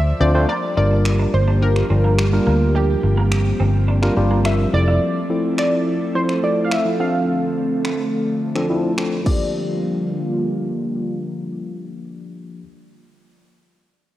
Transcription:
0.00 0.11 D2 medium
0.00 0.45 F3 medium
0.00 0.45 C5 medium
0.00 0.46 D5 medium
0.00 0.21 E5 medium
0.00 0.45 A5 loud
0.20 0.44 D2 medium
0.20 0.31 A3 medium
0.20 0.31 C4 medium
0.20 0.31 D4 medium
0.20 0.31 F4 medium
0.20 0.31 C5 loud
0.20 0.47 D5 medium
0.34 0.45 A3 loud
0.34 0.45 C4 medium
0.34 0.46 D4 medium
0.34 0.46 F4 medium
0.34 0.46 C5 loud
0.48 9.22 F3 medium
0.48 4.69 G3 medium
0.48 4.69 A#3 medium
0.48 0.59 A#3 medium
0.48 2.73 D4 medium
0.48 4.69 G4 medium
0.48 0.76 D5 medium
0.77 1.25 G1 medium
0.77 1.42 G3 medium
0.77 0.88 C4 medium
0.77 1.42 D4 medium
0.77 1.42 F4 medium
0.77 1.42 A#4 medium
0.77 1.35 D5 loud
0.91 muted clean electric guitar stroke soft
1.05 finger snap loud
1.19 1.30 D4 medium
1.34 1.81 G1 medium
1.34 1.63 C5 medium
1.34 muted clean electric guitar stroke soft
1.48 1.58 D4 medium
1.62 1.84 G3 medium
1.62 1.84 D4 medium
1.62 1.84 F4 medium
1.62 1.84 G4 medium
1.62 2.79 A#4 medium
1.62 muted clean electric guitar stroke soft
1.76 finger snap medium
1.90 2.38 G1 medium
1.90 2.23 G3 medium
1.90 2.01 C4 medium
1.90 2.23 D4 medium
1.90 2.23 F4 medium
1.90 2.23 A#4 medium
2.04 2.15 A#3 medium
2.18 finger snap loud
2.33 3.20 G3 medium
2.33 3.20 D4 medium
2.33 3.20 F4 medium
2.33 3.20 A#4 loud
2.47 2.94 D2 medium
2.47 2.57 A#3 medium
2.75 2.86 G3 medium
2.75 9.22 C4 medium
2.75 4.50 G4 medium
3.03 3.51 G1 medium
3.03 muted clean electric guitar stroke soft
3.17 3.28 A#3 medium
3.32 finger snap loud
3.60 4.08 G1 medium
3.60 3.71 C4 medium
3.88 3.99 D4 medium
4.02 4.13 G3 loud
4.02 4.13 D4 medium
4.02 4.13 F4 medium
4.02 4.13 A#4 loud
4.02 finger snap medium
4.16 4.64 G1 medium
4.16 4.38 G3 medium
4.16 4.38 D4 medium
4.16 4.38 F4 medium
4.16 4.39 G4 loud
4.16 muted clean electric guitar stroke soft
4.31 4.41 A#3 medium
4.45 4.67 G3 medium
4.45 4.67 D4 medium
4.45 4.56 D4 medium
4.45 4.67 F4 medium
4.45 4.67 A#4 medium
4.45 4.74 E5 loud
4.45 finger snap loud
4.73 4.97 F1 medium
4.73 5.18 F3 medium
4.73 6.97 A3 medium
4.73 5.18 C4 medium
4.73 5.19 E4 medium
4.73 6.97 E4 medium
4.73 9.22 A4 medium
4.73 5.19 A4 medium
4.73 5.54 D5 loud
4.73 muted clean electric guitar stroke soft
4.88 4.98 E4 medium
5.30 5.95 F3 medium
5.30 5.95 C4 medium
5.30 5.95 E4 medium
5.30 5.95 A4 medium
5.58 6.17 D5 loud
5.58 finger snap loud
6.15 6.36 F3 medium
6.15 6.37 C4 medium
6.15 6.37 E4 medium
6.15 6.37 A4 medium
6.15 6.44 C5 loud
6.29 finger snap medium
6.43 6.76 F3 medium
6.43 6.76 C4 medium
6.43 6.76 E4 medium
6.43 6.76 A4 medium
6.43 6.65 D5 loud
6.65 6.71 F5 medium
6.72 7.01 E5 medium
6.72 finger snap loud
6.85 6.98 F3 medium
6.85 6.98 C4 medium
6.85 7.00 E4 medium
6.85 6.99 A4 medium
6.99 9.24 D3 medium
6.99 7.90 F3 medium
6.99 9.24 A3 medium
6.99 7.90 C4 medium
6.99 7.90 D4 medium
6.99 7.90 A4 medium
6.99 8.94 F5 loud
7.85 finger snap loud
8.55 8.66 F3 medium
8.55 8.66 C4 medium
8.55 8.66 D4 medium
8.55 8.66 A4 loud
8.55 finger snap medium
8.70 8.91 F3 medium
8.70 8.91 C4 medium
8.70 8.91 D4 medium
8.70 8.92 E4 medium
8.98 9.19 F3 medium
8.98 9.20 C4 medium
8.98 9.20 D4 medium
8.98 9.20 A4 medium
8.98 finger snap loud
9.24 12.57 D3 medium
9.24 12.61 F3 medium
9.24 12.57 F3 medium
9.24 12.57 G3 medium
9.24 12.62 A#3 medium
9.24 12.57 A#3 medium
9.24 12.63 D4 medium
9.24 12.57 F4 medium
9.24 12.65 G4 medium
9.24 12.62 D5 medium
9.24 kick medium
9.24 crash medium

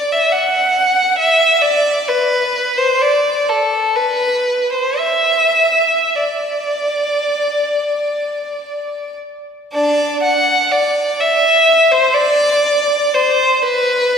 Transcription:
0.00 0.11 D5 medium
0.12 0.34 E5 medium
0.32 1.20 F#5 medium
1.19 1.63 E5 medium
1.62 2.08 D5 medium
2.09 2.78 B4 medium
2.78 3.01 C5 medium
3.02 3.49 D5 medium
3.49 3.96 A4 medium
3.96 4.73 B4 medium
4.73 5.00 C5 medium
4.97 6.14 E5 medium
6.15 9.15 D5 soft
9.73 10.19 D4 soft
9.73 10.20 D5 medium
10.24 10.72 F#5 medium
10.72 11.19 D5 medium
11.21 11.91 E5 medium
11.91 12.14 C5 medium
12.14 13.14 D5 medium
13.14 13.63 C5 medium
13.62 14.18 B4 medium

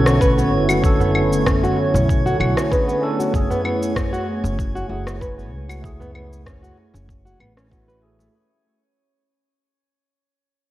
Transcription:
0.00 0.52 B1 medium
0.00 0.84 D3 medium
0.00 8.34 F#3 medium
0.00 8.34 A3 medium
0.00 8.33 B3 medium
0.00 0.82 C#4 medium
0.00 8.35 C#4 medium
0.00 8.34 E4 medium
0.00 0.20 F#4 medium
0.00 0.86 A4 medium
0.00 8.33 C#5 medium
0.00 8.35 C#5 medium
0.07 cross-stick medium
0.07 shaker medium
0.21 0.37 B4 medium
0.21 kick loud
0.21 shaker soft
0.37 0.52 B3 loud
0.37 darbuka ka soft
0.37 shaker soft
0.52 1.70 F#1 medium
0.69 0.99 F#4 medium
0.69 claves medium
0.69 shaker medium
0.82 2.53 D3 medium
0.82 2.52 C#4 medium
0.82 2.54 A4 loud
0.82 kick loud
0.82 shaker medium
1.00 1.13 B3 medium
1.00 darbuka dum medium
1.00 shaker soft
1.15 1.45 B3 medium
1.15 claves medium
1.33 shaker medium
1.46 1.61 C#4 medium
1.46 kick loud
1.46 cross-stick medium
1.46 darbuka dum medium
1.46 shaker medium
1.63 1.77 F#4 medium
1.63 darbuka ka soft
1.63 darbuka tek medium
1.63 shaker soft
1.76 darbuka ka medium
1.94 2.33 B1 medium
1.94 2.24 C#4 medium
1.94 darbuka tek medium
1.94 darbuka dum medium
1.94 shaker medium
2.09 kick loud
2.09 shaker medium
2.26 2.38 F#4 loud
2.26 shaker soft
2.40 2.51 B1 medium
2.40 2.70 F#4 medium
2.40 claves medium
2.57 cross-stick medium
2.57 darbuka tek medium
2.57 shaker medium
2.70 2.98 C#4 medium
2.70 2.99 D4 medium
2.70 2.99 G#4 medium
2.70 2.87 B4 medium
2.70 kick loud
2.70 shaker soft
2.88 3.02 B3 medium
2.88 shaker soft
3.01 3.29 C#4 medium
3.01 3.30 D4 medium
3.01 3.31 A4 medium
3.01 darbuka ka medium
3.19 3.34 F#4 medium
3.19 shaker medium
3.32 3.45 F#1 medium
3.32 4.85 A3 medium
3.32 4.86 E4 medium
3.32 kick loud
3.32 shaker medium
3.36 4.87 G#4 medium
3.50 3.63 B3 medium
3.50 darbuka dum loud
3.50 shaker soft
3.65 3.95 B3 medium
3.65 claves medium
3.83 shaker medium
3.96 4.11 C#4 medium
3.96 kick loud
3.96 cross-stick medium
3.96 darbuka dum medium
3.96 shaker medium
4.13 4.27 F#4 medium
4.13 shaker soft
4.44 4.83 F#1 medium
4.44 4.73 C#4 medium
4.44 darbuka tek medium
4.44 darbuka dum medium
4.44 shaker medium
4.59 kick loud
4.59 shaker medium
4.75 4.88 F#4 medium
4.75 darbuka ka soft
4.75 shaker soft
4.88 5.52 F#1 medium
4.88 5.79 A3 medium
4.88 5.80 E4 medium
4.88 5.20 F#4 medium
4.92 5.81 G#4 medium
5.07 cross-stick medium
5.07 shaker medium
5.21 5.37 B4 medium
5.21 kick loud
5.21 shaker soft
5.38 5.52 B3 loud
5.38 darbuka ka soft
5.38 shaker soft
5.52 6.70 C#2 medium
5.69 5.99 F#4 medium
5.69 claves medium
5.69 shaker medium
5.81 7.51 A3 medium
5.81 7.52 E4 medium
5.81 kick loud
5.81 shaker medium
5.86 7.54 G#4 medium
6.00 6.13 B3 medium
6.00 darbuka dum medium
6.00 shaker soft
6.15 6.45 B3 medium
6.15 darbuka ka soft
6.15 claves medium
6.33 shaker medium
6.46 6.61 C#4 medium
6.46 kick medium
6.46 cross-stick medium
6.46 darbuka dum medium
6.46 shaker medium
6.62 6.76 F#4 medium
6.62 darbuka ka soft
6.62 darbuka tek soft
6.62 shaker soft
6.77 darbuka ka medium
6.94 7.33 F#1 medium
6.94 7.24 C#4 medium
6.94 darbuka tek medium
6.94 darbuka dum medium
6.94 shaker medium
7.09 kick loud
7.09 shaker soft
7.25 7.38 F#4 medium
7.25 shaker soft
7.40 8.26 A1 medium
7.40 7.55 B3 medium
7.40 claves medium
7.57 7.70 C#4 medium
7.57 cross-stick medium
7.57 darbuka tek soft
7.57 shaker medium
7.70 7.98 A3 medium
7.70 7.86 B3 medium
7.70 7.99 E4 medium
7.70 7.99 F#4 medium
7.70 kick loud
7.70 shaker soft
7.88 8.01 B4 medium
7.88 shaker soft
8.01 8.30 A3 medium
8.01 8.30 E4 medium
8.01 8.31 G#4 medium
8.01 darbuka ka medium
8.19 8.27 A3 medium
8.19 darbuka tek medium
8.19 shaker medium

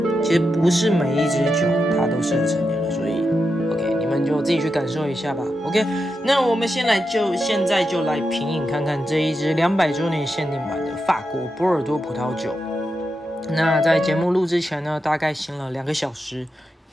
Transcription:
0.00 0.97 F4 medium
0.00 0.97 C#5 medium
0.04 2.32 D4 medium
0.04 1.22 A4 medium
0.20 0.33 D4 medium
0.27 3.23 A4 medium
0.27 2.32 F5 medium
0.33 0.42 E3 medium
0.33 3.23 E5 medium
0.63 0.75 F3 medium
0.91 0.98 A3 medium
1.18 1.32 D4 medium
1.18 1.48 E5 loud
1.33 1.41 E3 medium
1.46 2.34 D5 loud
1.62 1.74 F3 loud
1.90 1.97 A3 loud
2.18 2.31 D4 medium
2.31 2.40 E3 medium
2.31 4.59 A3 medium
2.31 3.97 C#5 medium
2.61 2.73 A3 medium
2.61 5.49 E4 medium
2.89 2.96 C#4 medium
2.89 5.49 B4 medium
2.97 5.46 C#5 medium
3.17 3.30 E4 medium
3.32 3.39 E3 medium
3.60 3.72 A3 loud
3.88 4.02 E4 medium
4.16 4.29 C#4 medium
4.31 4.44 C#4 medium
4.45 4.57 C#4 medium
4.57 6.85 F#3 medium
4.57 6.91 A4 medium
4.57 12.51 G#5 medium
4.68 7.76 C#4 medium
4.99 6.85 A4 medium
5.20 7.76 G#5 medium
6.84 9.12 A#3 medium
6.84 7.43 F5 loud
6.94 9.12 A#4 medium
7.07 10.02 F4 medium
7.07 10.02 C#5 medium
7.40 8.79 C#5 medium
9.12 11.38 D4 medium
9.17 12.29 A4 medium
9.79 12.29 E5 medium
10.02 11.38 F5 medium
11.38 13.64 A3 medium
11.47 14.23 E4 medium
11.51 14.23 B4 medium
11.83 14.23 C#5 medium
13.63 14.23 F#3 medium
13.63 13.93 E5 loud
13.89 14.23 C#5 loud
13.89 14.23 G#5 medium
13.94 14.23 C#4 medium
14.12 14.23 A4 medium

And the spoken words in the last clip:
其实不是每一支酒它都适合成年了，所以，OK，你们就自己去感受一下吧，OK，那我们先来就现在就来品饮看看这一支两百周年限定版的法国波尔多葡萄酒。那在节目录之前呢，大概醒了两个小时。